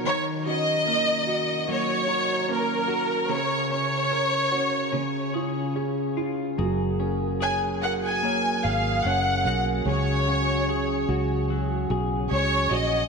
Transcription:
<<
  \new Staff \with { instrumentName = "Violin section" } { \time 4/4 \key fis \major \tempo 4 = 74 cis''8 dis''4. cis''4 ais'4 | cis''8 cis''2 r4. | r4 gis''8 fis''16 gis''8. eis''8 fis''8 fis''8 | cis''4. r4. cis''8 dis''8 | }
  \new Staff \with { instrumentName = "Clean electric guitar" } { \time 4/4 \key fis \major <dis ais'>8 cis'8 ais'8 fis'8 fis8 ais'8 cis'8 fis'8 | <cis ais'>8 cis'8 ais'8 fis'8 cis8 gis'8 cis'8 eis'8 | <fis gis'>8 cis'8 gis'8 fis'8 ais8 gis'8 cis'8 fis'8 | <cis gis'>8 cis'8 gis'8 fis'8 fis8 gis'8 cis'8 fis'8 | }
  \new Staff \with { instrumentName = "Grand piano" } { \time 4/4 \key fis \major dis8 fis'8 ais8 fis'8 ais8 fis'8 ais8 fis'8 | cis8 cis'8 ais'8 cis'8 cis8 eis'8 gis'8 eis'8 | fis8 ais'8 cis''8 ais'8 cis''8 ais'8 cis''8 ais'8 | cis8 fis'8 gis'8 fis'8 gis'8 fis'8 gis'8 fis'8 | }
  \new Staff \with { instrumentName = "Tonewheel organ" } { \time 4/4 \key fis \major r1 | r1 | <fis gis'>1~ | <fis gis'>1 | }
  \new Staff \with { instrumentName = "Tonewheel organ" } { \time 4/4 \key fis \major r1 | r1 | ais1 | cis'1 | }
  \new Staff \with { instrumentName = "Fingered electric bass" } { \clef bass \time 4/4 \key fis \major r1 | r1 | fis,,2~ fis,,8 gis,,8 fis,,8 b,,8 | cis,4. cis,4 b,,8 cis,8 ais,,8 | }
>>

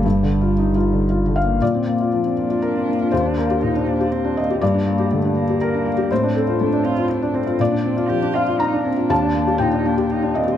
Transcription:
<<
  \new Staff \with { instrumentName = "Cello" } { \time 3/4 \key g \minor \tempo 4 = 120 g2~ g8 r8 | r4 d'2~ | d'4 ees'8 d'8 c'4 | bes4 a8 bes4. |
c'4 d'8 f'8 d'8 c'8 | d'4 g'8 f'8 ees'8 d'8~ | d'4 ees'8 d'8 ees'8 c'8 | }
  \new Staff \with { instrumentName = "Felt piano" } { \time 3/4 \key g \minor << { r2 r8 f''8 | d''2 bes'4 | c''8 bes'4. r8 ees''8 | d''2 bes'4 |
c''8 a'4. r4 | d''4. f''8 bes''4 | a''4 g''4. ees''8 | } \\ { \tuplet 3/2 { g,8 d8 f'8 ees'8 f'8 d8 f'8 d8 bes8 } | bes,16 c'16 bes16 f'16 f16 c'16 bes16 f'8 c'16 bes16 f'16 | ees,16 d'16 bes16 g'16 bes,16 d'16 bes16 g'8 d'16 bes16 g'16 | g,16 d'16 bes16 g'16 d16 d'16 bes16 g'8 d'16 bes16 g'16 |
a,16 d'16 c'16 f'16 a16 d'16 c'16 f'8 d'16 c'16 f'16 | bes,16 d'16 c'16 f'16 f16 d'16 c'16 f'8 d'16 c'16 f'16 | ees,16 d'16 bes16 g'16 bes,16 d'16 bes16 g'8 d'16 bes16 g'16 | } >> }
  \new Staff \with { instrumentName = "Sub bass" } { \clef bass \time 3/4 \key g \minor g,,2. | r2. | r2. | r2. |
r2. | r2. | r2. | }
>>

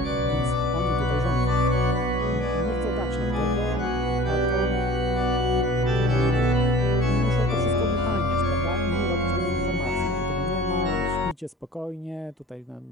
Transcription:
<<
  \new Staff \with { instrumentName = "Pipe organ" } { \time 4/4 \key b \minor \tempo 4 = 64 d''4 b'16 cis''16 d''16 cis''16 b'4. gis'8 | fis'8 g'8 fis'4 b'16 a'16 g'16 a'16 b'8 cis''8 | d''4 cis''4 cis''4. ais'8 | }
  \new Staff \with { instrumentName = "Pipe organ" } { \clef bass \time 4/4 \key b \minor << { b,16 b16 <b d'>16 fis8 b16 <b d'>16 fis16 b,16 gis16 <gis d'>16 f8 gis16 <gis d'>16 f16 | b,16 b16 <b d'>16 fis8 b16 <b d'>16 fis16 b,16 g16 <cis' e'>16 b8 g16 <cis' e'>16 b16 | f,16 aes16 <ces' f'>16 f8 aes16 <ces' f'>16 f16 fis,16 fis16 <ais e'>16 cis8 fis16 <ais e'>16 cis16 | } \\ { b,,2 b,,2 | b,,2 b,,2 | f,,2 fis,,2 | } >> }
>>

